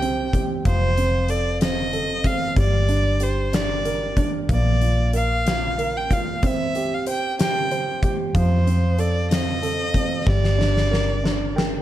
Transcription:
Already playing: fingered electric bass C2, upright piano C4 G4, violin G5
0.02 upright piano C4, closed hi-hat
0.33 upright piano G4, kick, closed hi-hat
0.65 fingered electric bass F1, upright piano F3, violin C5, kick, closed hi-hat
0.98 upright piano C4, closed hi-hat
1.28 upright piano A4, violin D5, closed hi-hat
1.61 upright piano C4, violin D#5, snare, closed hi-hat
1.93 upright piano A4, closed hi-hat
2.24 upright piano C4, violin F5, kick, closed hi-hat
2.56 fingered electric bass G1, upright piano G3, violin D5, kick, closed hi-hat
2.88 upright piano D4, closed hi-hat
3.20 upright piano G4, violin C5, closed hi-hat
3.53 upright piano D4, violin D5, snare, closed hi-hat
3.85 upright piano A#4, closed hi-hat
4.17 upright piano D4, kick, closed hi-hat
4.49 fingered electric bass A#1, upright piano A#3, violin D5, kick, closed hi-hat
4.81 upright piano F4, closed hi-hat
5.13 upright piano A#4, violin F5, closed hi-hat
5.46 upright piano F4, snare, closed hi-hat
5.78 upright piano A#4, closed hi-hat
5.97 violin G5
6.10 upright piano F4, violin F5, kick, closed hi-hat
6.43 fingered electric bass C2, upright piano C4, violin E5, kick, closed hi-hat
6.75 upright piano G4, closed hi-hat
6.94 violin F5
7.06 upright piano C5, violin G5, closed hi-hat
7.39 upright piano G4, violin G5, snare, closed hi-hat
7.71 upright piano C5, closed hi-hat
8.03 upright piano G4, kick, closed hi-hat
8.35 fingered electric bass F2, upright piano F3, violin C5, kick, closed hi-hat
8.66 upright piano C4, closed hi-hat
8.98 upright piano A4, violin D5, closed hi-hat
9.30 upright piano C4, violin D#5, snare, closed hi-hat
9.63 upright piano A4, closed hi-hat
9.94 upright piano C4, kick, closed hi-hat
10.27 fingered electric bass G1, upright piano G3, violin D5, kick, snare
10.44 snare
10.58 upright piano D4, snare
10.77 snare
10.91 upright piano A#4, snare
11.24 upright piano D4, snare
11.56 upright piano A#4 G5, snare

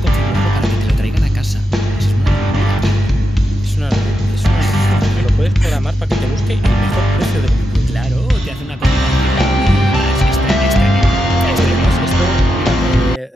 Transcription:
0.06 fingered electric bass G1, overdriven electric guitar G2 D3 G3, kick, open hi-hat
0.33 fingered electric bass G1, overdriven electric guitar G2 D3 G3, open hi-hat
0.61 fingered electric bass G1, snare, open hi-hat
0.89 fingered electric bass G1, kick, open hi-hat
1.17 fingered electric bass G1, kick, open hi-hat
1.45 open hi-hat
1.71 fingered electric bass G1, snare, open hi-hat
2.00 fingered electric bass G1, open hi-hat
2.27 fingered electric bass G1, overdriven electric guitar G2 D3 G3, kick, open hi-hat
2.54 fingered electric bass G1, overdriven electric guitar G2 D3 G3, open hi-hat
2.80 fingered electric bass G1, snare, open hi-hat
3.09 fingered electric bass G1, kick, open hi-hat
3.37 fingered electric bass G1, kick, open hi-hat
3.64 open hi-hat
3.91 fingered electric bass G1, snare, open hi-hat
4.19 fingered electric bass G1, open hi-hat
4.46 fingered electric bass G1, overdriven electric guitar G2 D3 G3, kick, open hi-hat
4.61 snare
4.73 fingered electric bass G1, overdriven electric guitar G2 D3 G3, open hi-hat
5.01 fingered electric bass G1, snare, open hi-hat
5.29 fingered electric bass G1, kick, open hi-hat
5.56 fingered electric bass G1, kick, open hi-hat
5.83 open hi-hat
6.10 fingered electric bass G1, snare, open hi-hat
6.38 fingered electric bass G1, open hi-hat
6.65 fingered electric bass G1, overdriven electric guitar G2 D3 G3, kick, open hi-hat
6.92 fingered electric bass G1, overdriven electric guitar G2 D3 G3, open hi-hat
7.20 fingered electric bass G1, snare, open hi-hat
7.48 fingered electric bass G1, kick, open hi-hat
7.75 fingered electric bass B1, kick, open hi-hat
8.03 open hi-hat
8.30 kick, crash
8.84 fingered electric bass C2, overdriven electric guitar C3 G3 C4, tonewheel organ C4 G4 D5, kick, crash
9.12 fingered electric bass C2, crash
9.38 fingered electric bass C2, lead electric guitar G5, snare, crash
9.66 fingered electric bass G2, overdriven electric guitar C3 G3 C4, kick, snare, crash
9.93 fingered electric bass C2, overdriven electric guitar C3 G3 C4, lead electric guitar A5, crash
10.21 fingered electric bass C2, lead electric guitar G5, kick, crash
10.47 fingered electric bass C2, overdriven electric guitar C3 G3 C4, lead electric guitar E5, snare, crash
10.76 fingered electric bass G2, lead electric guitar F5, kick, crash
11.02 fingered electric bass F1, overdriven electric guitar F2 C3 F3, tonewheel organ F3, kick, crash
11.30 fingered electric bass F1, crash
11.57 fingered electric bass F1, snare, crash
11.84 overdriven electric guitar F2 C3 F3, kick, crash
12.11 fingered electric bass F1, overdriven electric guitar F2 C3 F3, crash
12.38 kick, crash
12.65 fingered electric bass A1, overdriven electric guitar F2 C3 F3, snare, crash
12.93 fingered electric bass A1, kick, crash

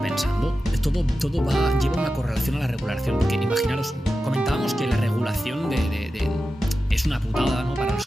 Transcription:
Already playing: upright bass G#1, grand piano D3 G3 C4 F4
0.09 tenor saxophone D4, ride
0.23 upright bass G1, tenor saxophone F4, kick, ride
0.65 upright bass F1, kick, snare, hi-hat pedal, ride
0.94 ride
1.08 upright bass A1, kick, snare, ride
1.37 grand piano G3 C4 F4 A4, muted upright bass stroke, kick
1.51 upright bass B1, tenor saxophone G4, kick, snare, hi-hat pedal, ride
1.80 tenor saxophone F4, ride
1.93 upright bass C2, tenor saxophone D#4, kick, ride
2.36 upright bass B1, kick, snare, hi-hat pedal, ride
2.78 upright bass C2, tenor saxophone C4, kick, ride
3.07 grand piano G3 C4 F4 A#4, tenor saxophone D#4
3.21 upright bass G2, tenor saxophone G4, kick, snare, hi-hat pedal, ride
3.50 tenor saxophone A#4, muted upright bass stroke
3.63 upright bass F2, tenor saxophone A4, kick, ride
3.93 tenor saxophone C4
4.06 upright bass A2, tenor saxophone D#4, kick, snare, hi-hat pedal, ride
4.34 tenor saxophone G4, ride
4.48 upright bass A#2, grand piano C3 F3 A#3 D#4, tenor saxophone G#4, kick, ride
4.79 tenor saxophone G4
4.91 upright bass G#2, tenor saxophone F4, kick, snare, hi-hat pedal, ride
5.21 tenor saxophone D#4
5.34 upright bass F2, tenor saxophone D4, kick, ride
5.63 grand piano D3 G3 C4 G4
5.77 upright bass D#2, kick, snare, hi-hat pedal, ride
6.19 upright bass D2, grand piano D#3 G#3 D4 G4, kick, ride
6.62 upright bass G1, kick, snare, hi-hat pedal, ride
6.90 kick, ride
7.04 upright bass G#1, kick, ride
7.34 grand piano D3 G3 C4 F4, tenor saxophone D#4
7.47 upright bass A#1, tenor saxophone F4, kick, snare, hi-hat pedal, ride
7.76 tenor saxophone G4, ride
7.89 upright bass B1, tenor saxophone G#4, kick, ride

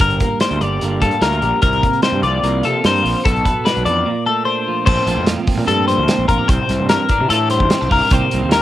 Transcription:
0.00 fingered electric bass G1, clean electric guitar G2 A#4, kick
0.10 closed hi-hat
0.20 clean electric guitar A#3, kick, closed hi-hat
0.40 clean electric guitar D4 C5, snare, closed hi-hat
0.51 fingered electric bass D2, closed hi-hat
0.61 fingered electric bass G1, clean electric guitar G3 D5, closed hi-hat
0.81 fingered electric bass G1, clean electric guitar A#3, closed hi-hat
1.01 fingered electric bass G2, clean electric guitar F4 A4, kick, closed hi-hat
1.11 closed hi-hat
1.21 fingered electric bass D2, clean electric guitar A#3 A#4, snare, closed hi-hat
1.32 closed hi-hat
1.41 fingered electric bass A#1, clean electric guitar G3, closed hi-hat
1.62 fingered electric bass C2, clean electric guitar C3 A#4, kick, closed hi-hat
1.73 closed hi-hat
1.82 clean electric guitar A#3, kick, closed hi-hat
1.93 closed hi-hat
2.02 clean electric guitar C4 C5, snare, closed hi-hat
2.12 fingered electric bass G2
2.23 fingered electric bass C2, clean electric guitar F3 D5, closed hi-hat
2.43 fingered electric bass C2, clean electric guitar A#3, closed hi-hat
2.63 fingered electric bass C3, clean electric guitar F4 A4, closed hi-hat
2.84 fingered electric bass G2, clean electric guitar A#3 C5, snare, closed hi-hat
2.96 closed hi-hat
3.04 fingered electric bass A#1, clean electric guitar F3, open hi-hat
3.24 fingered electric bass B1, clean electric guitar B2 A4, kick, closed hi-hat
3.36 closed hi-hat
3.45 clean electric guitar B3, kick, closed hi-hat
3.65 clean electric guitar D4 B4, snare, closed hi-hat
3.76 fingered electric bass B1, closed hi-hat
3.85 fingered electric bass F2, clean electric guitar E3 D5, closed hi-hat
4.05 clean electric guitar A#2
4.26 clean electric guitar A3 A4
4.45 clean electric guitar D4 C5
4.68 clean electric guitar F3
4.86 fingered electric bass A#1, clean electric guitar A#2 F3 A3 C4 A4 C5, kick, crash
5.07 fingered electric bass A#1, clean electric guitar A3, closed hi-hat
5.17 fingered electric bass F2
5.27 clean electric guitar F3, snare, closed hi-hat
5.47 clean electric guitar C4, kick, open hi-hat
5.58 fingered electric bass A#2
5.67 fingered electric bass G2, clean electric guitar A4, closed hi-hat
5.88 clean electric guitar F2 C5, closed hi-hat
5.98 fingered electric bass D2
6.08 clean electric guitar C4, snare, closed hi-hat
6.18 fingered electric bass A#1
6.28 fingered electric bass A#1, clean electric guitar F4 A#4, kick, closed hi-hat
6.38 clean electric guitar G4
6.48 fingered electric bass C2, clean electric guitar C3 C5, kick, closed hi-hat
6.69 fingered electric bass C2, snare, closed hi-hat
6.80 fingered electric bass G2
6.89 clean electric guitar E3 A#4, snare, closed hi-hat
7.09 clean electric guitar D4, kick, closed hi-hat
7.21 fingered electric bass C3
7.30 fingered electric bass A2, clean electric guitar F4 A4, closed hi-hat
7.39 clean electric guitar G4
7.50 clean electric guitar G2 C5, closed hi-hat
7.60 fingered electric bass E2, kick
7.70 clean electric guitar C4, snare, closed hi-hat
7.81 fingered electric bass C2, clean electric guitar D4, snare
7.90 fingered electric bass C2, clean electric guitar F4 A#4, kick, open hi-hat
8.01 clean electric guitar G4
8.10 fingered electric bass C2, clean electric guitar C3 D#3 A#3 G4 C5, kick, closed hi-hat
8.15 clean electric guitar C4
8.31 fingered electric bass C2, clean electric guitar A#3, closed hi-hat
8.43 fingered electric bass D#2
8.51 clean electric guitar D#3 A#4, snare, closed hi-hat

